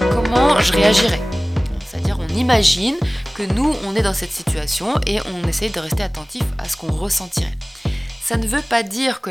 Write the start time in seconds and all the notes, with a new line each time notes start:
0.01 C#2 F#3 D#4 B4, cabasa
0.11 kick, snare, closed hi-hat, ride, cabasa
0.25 finger snap, cabasa
0.35 G#1 F#3 D#4 B4, kick, snare, closed hi-hat, open hi-hat, ride, cabasa
0.49 finger snap, snare, closed hi-hat, cabasa
0.59 kick, snare, clap, closed hi-hat, ride, cabasa
0.73 G#1 F#3 D#4 B4, snare, closed hi-hat, cabasa
0.84 F#3 D#4 B4, snare, clap, closed hi-hat, open hi-hat, ride, cabasa
0.98 snare, clap, closed hi-hat, cabasa
1.08 kick, closed hi-hat
1.22 closed hi-hat
1.32 F2, closed hi-hat, open hi-hat
1.56 kick, snare, closed hi-hat
1.70 C2
1.81 closed hi-hat, open hi-hat
1.95 F2
2.05 kick, closed hi-hat
2.29 F2, snare, closed hi-hat, open hi-hat
2.53 kick, snare, closed hi-hat
2.67 F1
2.77 closed hi-hat, open hi-hat
3.02 kick, closed hi-hat
3.16 snare
3.26 snare, closed hi-hat, open hi-hat
3.40 snare, closed hi-hat
3.50 kick, snare, closed hi-hat
3.64 snare, closed hi-hat
3.74 open hi-hat
3.98 kick, closed hi-hat
4.23 closed hi-hat, open hi-hat
4.37 snare
4.47 kick, snare, closed hi-hat
4.71 closed hi-hat, open hi-hat
4.95 kick, closed hi-hat
5.09 closed hi-hat
5.19 closed hi-hat, open hi-hat
5.44 kick, snare, closed hi-hat
5.68 closed hi-hat, open hi-hat
5.92 kick, closed hi-hat
6.16 snare, closed hi-hat, open hi-hat
6.40 kick, snare, closed hi-hat
6.65 closed hi-hat, open hi-hat
6.89 kick
7.13 open hi-hat
7.37 kick
7.61 open hi-hat
7.86 kick
8.10 open hi-hat
8.34 kick
8.58 open hi-hat